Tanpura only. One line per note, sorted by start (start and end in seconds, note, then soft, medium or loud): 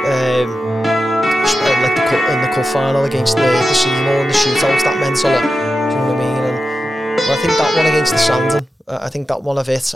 0.00 2.49 D2 medium
0.00 0.61 A2 medium
0.00 1.25 D3 soft
0.62 3.11 A2 soft
1.25 1.86 D3 medium
1.86 3.72 D3 medium
2.49 4.96 D2 medium
3.11 5.58 A2 medium
3.72 4.35 D3 medium
4.35 6.21 D3 medium
4.97 7.44 D2 medium
5.58 8.06 A2 medium
6.21 6.83 D3 medium
6.83 8.59 D3 medium
7.45 8.59 D2 medium
8.06 8.59 A2 medium